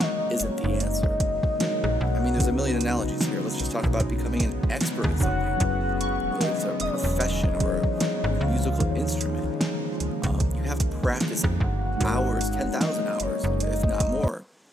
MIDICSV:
0, 0, Header, 1, 7, 480
1, 0, Start_track
1, 0, Key_signature, 5, "minor"
1, 0, Tempo, 800000
1, 1442, Time_signature, 4, 2, 24, 8
1, 8568, End_track
2, 0, Start_track
2, 0, Title_t, "Synth pluck"
2, 0, Program_c, 0, 84
2, 0, Note_on_c, 0, 82, 65
2, 0, Note_on_c, 0, 85, 56
2, 1084, Note_off_c, 0, 82, 0
2, 1204, Note_off_c, 0, 85, 0
2, 3605, Note_on_c, 0, 85, 71
2, 4087, Note_on_c, 0, 87, 66
2, 4925, Note_off_c, 0, 85, 0
2, 5406, Note_off_c, 0, 87, 0
2, 8568, End_track
3, 0, Start_track
3, 0, Title_t, "Soft synth lead"
3, 0, Program_c, 1, 80
3, 16, Note_on_c, 1, 75, 105
3, 255, Note_on_c, 1, 73, 90
3, 264, Note_off_c, 1, 75, 0
3, 496, Note_on_c, 1, 75, 109
3, 505, Note_off_c, 1, 73, 0
3, 1209, Note_off_c, 1, 75, 0
3, 1214, Note_on_c, 1, 78, 106
3, 1664, Note_off_c, 1, 78, 0
3, 3137, Note_on_c, 1, 78, 125
3, 3858, Note_on_c, 1, 75, 108
3, 3867, Note_off_c, 1, 78, 0
3, 4095, Note_on_c, 1, 73, 91
3, 4104, Note_off_c, 1, 75, 0
3, 4334, Note_on_c, 1, 75, 110
3, 4343, Note_off_c, 1, 73, 0
3, 5051, Note_on_c, 1, 77, 102
3, 5060, Note_off_c, 1, 75, 0
3, 5527, Note_off_c, 1, 77, 0
3, 6976, Note_on_c, 1, 78, 127
3, 7665, Note_off_c, 1, 78, 0
3, 7692, Note_on_c, 1, 75, 108
3, 7932, Note_on_c, 1, 73, 91
3, 7941, Note_off_c, 1, 75, 0
3, 8174, Note_on_c, 1, 75, 102
3, 8183, Note_off_c, 1, 73, 0
3, 8568, Note_off_c, 1, 75, 0
3, 8568, End_track
4, 0, Start_track
4, 0, Title_t, "Tine electric piano"
4, 0, Program_c, 2, 4
4, 0, Control_c, 2, 64, 127
4, 0, Note_on_c, 2, 56, 62
4, 0, Note_on_c, 2, 63, 59
4, 0, Note_on_c, 2, 66, 57
4, 0, Note_on_c, 2, 70, 57
4, 0, Note_on_c, 2, 73, 72
4, 926, Note_off_c, 2, 56, 0
4, 932, Note_off_c, 2, 63, 0
4, 938, Note_off_c, 2, 66, 0
4, 943, Note_off_c, 2, 70, 0
4, 949, Note_off_c, 2, 73, 0
4, 952, Note_on_c, 2, 56, 50
4, 958, Note_on_c, 2, 63, 46
4, 963, Note_on_c, 2, 66, 48
4, 969, Note_on_c, 2, 70, 48
4, 974, Note_on_c, 2, 73, 49
4, 1013, Note_off_c, 2, 73, 0
4, 1014, Note_on_c, 2, 75, 59
4, 1420, Note_on_c, 2, 49, 69
4, 1431, Note_on_c, 2, 61, 58
4, 1434, Note_off_c, 2, 63, 0
4, 1437, Note_off_c, 2, 56, 0
4, 1441, Note_on_c, 2, 63, 59
4, 1443, Note_off_c, 2, 66, 0
4, 1446, Note_off_c, 2, 70, 0
4, 1451, Control_c, 2, 64, 0
4, 1454, Note_on_c, 2, 66, 59
4, 1466, Note_on_c, 2, 71, 69
4, 1468, Note_off_c, 2, 75, 0
4, 1556, Control_c, 2, 64, 127
4, 3087, Note_off_c, 2, 49, 0
4, 3092, Note_off_c, 2, 61, 0
4, 3098, Note_off_c, 2, 63, 0
4, 3104, Note_off_c, 2, 66, 0
4, 3110, Note_off_c, 2, 71, 0
4, 3112, Note_on_c, 2, 49, 51
4, 3118, Note_on_c, 2, 61, 48
4, 3124, Note_on_c, 2, 63, 47
4, 3130, Note_on_c, 2, 66, 49
4, 3135, Note_on_c, 2, 73, 61
4, 3340, Note_on_c, 2, 54, 65
4, 3345, Note_off_c, 2, 61, 0
4, 3352, Note_on_c, 2, 61, 60
4, 3357, Note_off_c, 2, 49, 0
4, 3363, Note_off_c, 2, 63, 0
4, 3364, Note_on_c, 2, 64, 60
4, 3366, Note_off_c, 2, 66, 0
4, 3369, Note_off_c, 2, 73, 0
4, 3370, Control_c, 2, 64, 0
4, 3375, Note_on_c, 2, 68, 60
4, 3387, Note_on_c, 2, 71, 72
4, 3461, Control_c, 2, 64, 127
4, 4527, Note_off_c, 2, 54, 0
4, 4533, Note_off_c, 2, 61, 0
4, 4539, Note_off_c, 2, 64, 0
4, 4545, Note_off_c, 2, 68, 0
4, 4551, Note_off_c, 2, 71, 0
4, 4551, Note_on_c, 2, 54, 56
4, 4557, Note_on_c, 2, 61, 47
4, 4563, Note_on_c, 2, 52, 50
4, 4568, Note_on_c, 2, 68, 53
4, 4574, Note_on_c, 2, 72, 51
4, 4613, Note_off_c, 2, 72, 0
4, 4613, Note_on_c, 2, 73, 64
4, 5260, Note_on_c, 2, 51, 64
4, 5272, Note_on_c, 2, 63, 60
4, 5277, Note_off_c, 2, 54, 0
4, 5280, Note_off_c, 2, 61, 0
4, 5283, Note_off_c, 2, 52, 0
4, 5284, Note_on_c, 2, 53, 61
4, 5285, Note_off_c, 2, 68, 0
4, 5290, Control_c, 2, 64, 0
4, 5295, Note_on_c, 2, 68, 59
4, 5306, Note_on_c, 2, 72, 56
4, 5308, Note_off_c, 2, 73, 0
4, 5339, Note_off_c, 2, 72, 0
4, 5346, Note_on_c, 2, 73, 70
4, 5396, Control_c, 2, 64, 127
4, 7167, Note_off_c, 2, 51, 0
4, 7173, Note_off_c, 2, 63, 0
4, 7179, Note_off_c, 2, 53, 0
4, 7180, Note_on_c, 2, 56, 66
4, 7185, Note_off_c, 2, 68, 0
4, 7191, Note_on_c, 2, 63, 58
4, 7202, Note_on_c, 2, 66, 59
4, 7210, Note_off_c, 2, 73, 0
4, 7211, Control_c, 2, 64, 0
4, 7215, Note_on_c, 2, 70, 57
4, 7225, Note_on_c, 2, 73, 72
4, 7317, Control_c, 2, 64, 127
4, 8568, Note_off_c, 2, 56, 0
4, 8568, Note_off_c, 2, 63, 0
4, 8568, Note_off_c, 2, 66, 0
4, 8568, Note_off_c, 2, 70, 0
4, 8568, Note_off_c, 2, 73, 0
4, 8568, End_track
5, 0, Start_track
5, 0, Title_t, "Analog synth pad"
5, 0, Program_c, 3, 89
5, 0, Note_on_c, 3, 49, 82
5, 0, Note_on_c, 3, 54, 75
5, 0, Note_on_c, 3, 56, 71
5, 0, Note_on_c, 3, 58, 74
5, 0, Note_on_c, 3, 63, 83
5, 1425, Note_off_c, 3, 58, 0
5, 1444, Note_on_c, 3, 59, 71
5, 3339, Note_off_c, 3, 63, 0
5, 3340, Note_off_c, 3, 54, 0
5, 3360, Note_on_c, 3, 54, 73
5, 3361, Note_on_c, 3, 52, 87
5, 5259, Note_off_c, 3, 59, 0
5, 5262, Note_off_c, 3, 54, 0
5, 5263, Note_off_c, 3, 52, 0
5, 5283, Note_on_c, 3, 58, 71
5, 5284, Note_on_c, 3, 53, 76
5, 5284, Note_on_c, 3, 63, 85
5, 7184, Note_off_c, 3, 53, 0
5, 7205, Note_on_c, 3, 54, 69
5, 8568, Note_off_c, 3, 49, 0
5, 8568, Note_off_c, 3, 54, 0
5, 8568, Note_off_c, 3, 56, 0
5, 8568, Note_off_c, 3, 58, 0
5, 8568, Note_off_c, 3, 63, 0
5, 8568, End_track
6, 0, Start_track
6, 0, Title_t, "FM bass"
6, 0, Program_c, 4, 39
6, 244, Note_on_c, 4, 30, 50
6, 299, Note_off_c, 4, 30, 0
6, 384, Note_on_c, 4, 30, 90
6, 839, Note_off_c, 4, 30, 0
6, 1102, Note_on_c, 4, 34, 86
6, 1193, Note_off_c, 4, 34, 0
6, 1204, Note_on_c, 4, 35, 99
6, 1442, Note_on_c, 4, 37, 103
6, 1451, Note_off_c, 4, 35, 0
6, 1797, Note_off_c, 4, 37, 0
6, 1823, Note_on_c, 4, 35, 50
6, 1863, Note_off_c, 4, 35, 0
6, 2163, Note_on_c, 4, 35, 52
6, 2219, Note_off_c, 4, 35, 0
6, 2302, Note_on_c, 4, 35, 94
6, 2757, Note_off_c, 4, 35, 0
6, 3023, Note_on_c, 4, 39, 94
6, 3113, Note_off_c, 4, 39, 0
6, 3123, Note_on_c, 4, 29, 91
6, 3339, Note_off_c, 4, 29, 0
6, 3363, Note_on_c, 4, 30, 104
6, 3718, Note_off_c, 4, 30, 0
6, 3742, Note_on_c, 4, 28, 46
6, 3782, Note_off_c, 4, 28, 0
6, 4084, Note_on_c, 4, 28, 51
6, 4139, Note_off_c, 4, 28, 0
6, 4223, Note_on_c, 4, 28, 95
6, 4678, Note_off_c, 4, 28, 0
6, 4944, Note_on_c, 4, 32, 95
6, 5033, Note_off_c, 4, 32, 0
6, 5044, Note_on_c, 4, 37, 103
6, 5283, Note_on_c, 4, 39, 104
6, 5292, Note_off_c, 4, 37, 0
6, 5638, Note_off_c, 4, 39, 0
6, 5664, Note_on_c, 4, 37, 47
6, 5704, Note_off_c, 4, 37, 0
6, 6004, Note_on_c, 4, 37, 50
6, 6059, Note_off_c, 4, 37, 0
6, 6142, Note_on_c, 4, 37, 91
6, 6598, Note_off_c, 4, 37, 0
6, 6863, Note_on_c, 4, 41, 86
6, 6953, Note_off_c, 4, 41, 0
6, 6963, Note_on_c, 4, 31, 98
6, 7179, Note_off_c, 4, 31, 0
6, 7204, Note_on_c, 4, 32, 111
6, 7558, Note_off_c, 4, 32, 0
6, 7584, Note_on_c, 4, 30, 48
6, 7624, Note_off_c, 4, 30, 0
6, 7924, Note_on_c, 4, 30, 50
6, 7979, Note_off_c, 4, 30, 0
6, 8063, Note_on_c, 4, 30, 94
6, 8518, Note_off_c, 4, 30, 0
6, 8568, End_track
7, 0, Start_track
7, 0, Title_t, "Drums"
7, 2, Note_on_c, 9, 38, 110
7, 5, Note_on_c, 9, 42, 61
7, 62, Note_off_c, 9, 38, 0
7, 65, Note_off_c, 9, 42, 0
7, 237, Note_on_c, 9, 42, 68
7, 297, Note_off_c, 9, 42, 0
7, 482, Note_on_c, 9, 42, 62
7, 542, Note_off_c, 9, 42, 0
7, 620, Note_on_c, 9, 36, 109
7, 680, Note_off_c, 9, 36, 0
7, 721, Note_on_c, 9, 36, 98
7, 721, Note_on_c, 9, 42, 76
7, 781, Note_off_c, 9, 36, 0
7, 781, Note_off_c, 9, 42, 0
7, 860, Note_on_c, 9, 36, 100
7, 920, Note_off_c, 9, 36, 0
7, 961, Note_on_c, 9, 42, 75
7, 964, Note_on_c, 9, 38, 108
7, 1021, Note_off_c, 9, 42, 0
7, 1024, Note_off_c, 9, 38, 0
7, 1103, Note_on_c, 9, 37, 98
7, 1163, Note_off_c, 9, 37, 0
7, 1441, Note_on_c, 9, 36, 106
7, 1441, Note_on_c, 9, 42, 66
7, 1501, Note_off_c, 9, 36, 0
7, 1501, Note_off_c, 9, 42, 0
7, 1684, Note_on_c, 9, 42, 71
7, 1744, Note_off_c, 9, 42, 0
7, 1924, Note_on_c, 9, 38, 106
7, 1926, Note_on_c, 9, 42, 64
7, 1984, Note_off_c, 9, 38, 0
7, 1986, Note_off_c, 9, 42, 0
7, 2157, Note_on_c, 9, 42, 66
7, 2217, Note_off_c, 9, 42, 0
7, 2301, Note_on_c, 9, 36, 97
7, 2361, Note_off_c, 9, 36, 0
7, 2400, Note_on_c, 9, 42, 59
7, 2401, Note_on_c, 9, 36, 90
7, 2460, Note_off_c, 9, 42, 0
7, 2461, Note_off_c, 9, 36, 0
7, 2639, Note_on_c, 9, 42, 78
7, 2642, Note_on_c, 9, 36, 92
7, 2699, Note_off_c, 9, 42, 0
7, 2701, Note_off_c, 9, 36, 0
7, 2780, Note_on_c, 9, 36, 103
7, 2840, Note_off_c, 9, 36, 0
7, 2883, Note_on_c, 9, 42, 79
7, 2887, Note_on_c, 9, 38, 105
7, 2943, Note_off_c, 9, 42, 0
7, 2947, Note_off_c, 9, 38, 0
7, 3022, Note_on_c, 9, 36, 94
7, 3025, Note_on_c, 9, 37, 103
7, 3082, Note_off_c, 9, 36, 0
7, 3085, Note_off_c, 9, 37, 0
7, 3122, Note_on_c, 9, 36, 90
7, 3182, Note_off_c, 9, 36, 0
7, 3361, Note_on_c, 9, 42, 67
7, 3362, Note_on_c, 9, 36, 100
7, 3421, Note_off_c, 9, 42, 0
7, 3422, Note_off_c, 9, 36, 0
7, 3604, Note_on_c, 9, 42, 71
7, 3664, Note_off_c, 9, 42, 0
7, 3844, Note_on_c, 9, 38, 115
7, 3846, Note_on_c, 9, 42, 65
7, 3904, Note_off_c, 9, 38, 0
7, 3906, Note_off_c, 9, 42, 0
7, 4079, Note_on_c, 9, 42, 68
7, 4139, Note_off_c, 9, 42, 0
7, 4323, Note_on_c, 9, 42, 60
7, 4383, Note_off_c, 9, 42, 0
7, 4461, Note_on_c, 9, 36, 113
7, 4521, Note_off_c, 9, 36, 0
7, 4562, Note_on_c, 9, 42, 75
7, 4563, Note_on_c, 9, 36, 100
7, 4622, Note_off_c, 9, 42, 0
7, 4623, Note_off_c, 9, 36, 0
7, 4701, Note_on_c, 9, 36, 101
7, 4761, Note_off_c, 9, 36, 0
7, 4803, Note_on_c, 9, 42, 78
7, 4806, Note_on_c, 9, 38, 109
7, 4863, Note_off_c, 9, 42, 0
7, 4866, Note_off_c, 9, 38, 0
7, 4945, Note_on_c, 9, 37, 98
7, 5005, Note_off_c, 9, 37, 0
7, 5282, Note_on_c, 9, 42, 66
7, 5283, Note_on_c, 9, 36, 104
7, 5342, Note_off_c, 9, 42, 0
7, 5343, Note_off_c, 9, 36, 0
7, 5524, Note_on_c, 9, 42, 74
7, 5584, Note_off_c, 9, 42, 0
7, 5764, Note_on_c, 9, 38, 111
7, 5766, Note_on_c, 9, 42, 65
7, 5824, Note_off_c, 9, 38, 0
7, 5826, Note_off_c, 9, 42, 0
7, 6002, Note_on_c, 9, 42, 53
7, 6062, Note_off_c, 9, 42, 0
7, 6141, Note_on_c, 9, 36, 92
7, 6141, Note_on_c, 9, 42, 59
7, 6201, Note_off_c, 9, 36, 0
7, 6201, Note_off_c, 9, 42, 0
7, 6241, Note_on_c, 9, 42, 65
7, 6242, Note_on_c, 9, 36, 90
7, 6301, Note_off_c, 9, 42, 0
7, 6302, Note_off_c, 9, 36, 0
7, 6480, Note_on_c, 9, 42, 77
7, 6482, Note_on_c, 9, 36, 97
7, 6540, Note_off_c, 9, 42, 0
7, 6542, Note_off_c, 9, 36, 0
7, 6621, Note_on_c, 9, 36, 99
7, 6681, Note_off_c, 9, 36, 0
7, 6722, Note_on_c, 9, 42, 80
7, 6726, Note_on_c, 9, 38, 104
7, 6782, Note_off_c, 9, 42, 0
7, 6786, Note_off_c, 9, 38, 0
7, 6862, Note_on_c, 9, 36, 91
7, 6865, Note_on_c, 9, 37, 98
7, 6922, Note_off_c, 9, 36, 0
7, 6925, Note_off_c, 9, 37, 0
7, 6962, Note_on_c, 9, 36, 90
7, 7022, Note_off_c, 9, 36, 0
7, 7203, Note_on_c, 9, 36, 101
7, 7203, Note_on_c, 9, 42, 64
7, 7263, Note_off_c, 9, 36, 0
7, 7263, Note_off_c, 9, 42, 0
7, 7445, Note_on_c, 9, 42, 72
7, 7505, Note_off_c, 9, 42, 0
7, 7685, Note_on_c, 9, 38, 106
7, 7687, Note_on_c, 9, 42, 68
7, 7745, Note_off_c, 9, 38, 0
7, 7747, Note_off_c, 9, 42, 0
7, 7918, Note_on_c, 9, 42, 66
7, 7978, Note_off_c, 9, 42, 0
7, 8162, Note_on_c, 9, 42, 63
7, 8222, Note_off_c, 9, 42, 0
7, 8300, Note_on_c, 9, 36, 105
7, 8360, Note_off_c, 9, 36, 0
7, 8401, Note_on_c, 9, 42, 74
7, 8402, Note_on_c, 9, 36, 103
7, 8461, Note_off_c, 9, 42, 0
7, 8462, Note_off_c, 9, 36, 0
7, 8541, Note_on_c, 9, 36, 98
7, 8568, Note_off_c, 9, 36, 0
7, 8568, End_track
0, 0, End_of_file